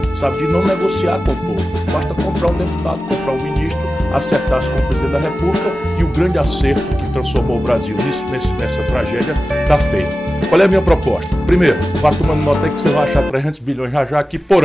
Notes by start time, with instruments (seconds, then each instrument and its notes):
Already playing: reed electric piano F3 A3 C4 D#4 A4, alto saxophone A4, string section A4 A5
0.03 fingered electric bass F2, kick, closed hi-hat
0.20 closed hi-hat
0.34 closed hi-hat
0.50 fingered electric bass F2, closed hi-hat
0.64 reed electric piano F3 A3 C4 D#4 A4, clean electric guitar C4 F4 A4 D#5, snare
0.81 closed hi-hat
0.95 fingered electric bass G2, closed hi-hat
1.11 closed hi-hat
1.26 kick, snare
1.43 fingered electric bass F3
1.57 fingered electric bass F2, snare
1.73 fingered electric bass F2, snare
1.87 clean electric guitar C4 F4 A4 D#5, snare
2.03 fingered electric bass D2
2.17 fingered electric bass D2, reed electric piano F3 A3 C4 D#4 A4, snare
2.35 snare
2.47 fingered electric bass D#2, reed electric piano F3 A3 D4 D#4 F#4, string section A#3 A#5, kick, crash
2.55 reed electric piano G4
2.65 snare, closed hi-hat
2.78 closed hi-hat
2.95 closed hi-hat
3.09 clean electric guitar A3 F4 G4 D5, alto saxophone G4, snare
3.25 closed hi-hat
3.39 muted fingered electric bass stroke, closed hi-hat
3.56 fingered electric bass G2, kick, closed hi-hat
3.70 fingered electric bass D#2, alto saxophone C5, closed hi-hat
3.87 closed hi-hat
3.99 fingered electric bass F2, reed electric piano F3 A3 D4 D#4 G4, kick, closed hi-hat
4.17 closed hi-hat
4.31 clean electric guitar A3 F4 G4 D5, snare
4.47 kick, closed hi-hat
4.61 fingered electric bass D2, clean electric guitar A3 F4 G4 D5, closed hi-hat
4.78 kick, closed hi-hat
4.91 fingered electric bass D#2, reed electric piano F3 A#3 D4 D#4 G4, alto saxophone A#4, kick, closed hi-hat
5.22 alto saxophone A4, closed hi-hat
5.38 fingered electric bass D#2, closed hi-hat
5.53 clean electric guitar A3 F4 G4 D5, snare
5.83 fingered electric bass F2, open hi-hat
5.99 kick, closed hi-hat
6.14 fingered electric bass D#2, string section G4 G5, closed hi-hat
6.44 reed electric piano F3 A3 D4 D#4 F4, kick, closed hi-hat
6.52 reed electric piano G4
6.61 fingered electric bass F2, kick, closed hi-hat
6.75 clean electric guitar A3 F4 G4 D5, snare
6.92 fingered electric bass F2, kick
7.05 fingered electric bass C#2, closed hi-hat
7.23 closed hi-hat
7.36 fingered electric bass D2, reed electric piano F#3 A3 C4 D4 A4, string section A4 A5, kick, closed hi-hat
7.53 closed hi-hat
7.66 closed hi-hat
7.83 closed hi-hat
7.97 clean electric guitar C4 F#4 A4 D5, alto saxophone F#4, snare
8.14 closed hi-hat
8.27 muted fingered electric bass stroke, closed hi-hat
8.44 fingered electric bass F#2, kick, closed hi-hat
8.59 fingered electric bass D2, alto saxophone C5, closed hi-hat
8.88 fingered electric bass D#2, reed electric piano F#3 A3 C4 D4 F#4, kick, closed hi-hat
9.06 closed hi-hat
9.19 clean electric guitar C4 F#4 A4 D5, snare
9.36 kick, closed hi-hat
9.49 fingered electric bass C#2, clean electric guitar C4 F#4 A4 D5, alto saxophone D5, closed hi-hat
9.67 kick, closed hi-hat
9.80 fingered electric bass D2, reed electric piano F#3 A3 C4 D4 C5, kick, closed hi-hat
9.97 snare, closed hi-hat
10.11 closed hi-hat
10.27 fingered electric bass D2, closed hi-hat
10.41 clean electric guitar C4 F#4 A4 D5, snare
10.71 fingered electric bass D#2, closed hi-hat
10.87 kick, closed hi-hat
11.02 closed hi-hat
11.18 closed hi-hat
11.31 fingered electric bass D2, reed electric piano F#3 A3 C4 D4 A4, kick, closed hi-hat
11.49 kick, closed hi-hat
11.63 clean electric guitar C4 F#4 A4 D5, snare
11.79 fingered electric bass F#2, snare
11.94 fingered electric bass F#1, snare
12.11 snare
12.23 reed electric piano G3 A#3 D4 F4 A4, string section F4 F5, kick, crash
12.40 snare, closed hi-hat
12.54 reed electric piano G3 A#3 D4 F4 A4, closed hi-hat
12.70 closed hi-hat
12.84 clean electric guitar A#3 F4 A4 D5, alto saxophone C5, snare
13.00 closed hi-hat
13.14 reed electric piano G3 A#3 D4 F4 A5, muted fingered electric bass stroke, kick, closed hi-hat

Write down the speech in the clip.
sabe, de não negociar com o povo. Basta comprar um deputado, comprar um ministro, acertar-se com o presidente da República e o grande acerto que transformou o Brasil nisso, nesse, nessa tragédia está feito. Qual é a minha proposta? Primeiro, vá tomando nota aí que você vai achar 300 bilhões já já aqui por